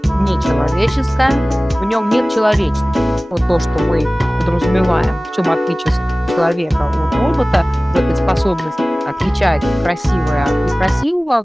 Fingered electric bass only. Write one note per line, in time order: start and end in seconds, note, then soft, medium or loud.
0.05 0.41 C#2 loud
0.47 0.88 B1 medium
0.88 1.25 C#2 medium
1.30 1.67 B1 medium
2.54 2.91 C#2 loud
2.98 3.16 A1 medium
3.38 3.75 B1 medium
3.81 4.17 A1 medium
4.21 4.58 B1 medium
4.64 5.00 A1 medium
5.88 6.25 B1 medium
6.72 7.08 C#2 medium
7.14 7.55 B1 medium
7.55 7.92 C#2 medium
7.97 8.34 B1 medium
9.21 9.58 C#2 medium
9.64 9.83 A1 medium
10.05 10.42 B1 loud
10.48 10.84 A1 medium
10.88 11.03 B1 medium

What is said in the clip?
не человеческое, в нем нет человечности. Вот то, что мы подразумеваем, в чем отличие человека от робота, в этой способности отличать красивое от некрасивого,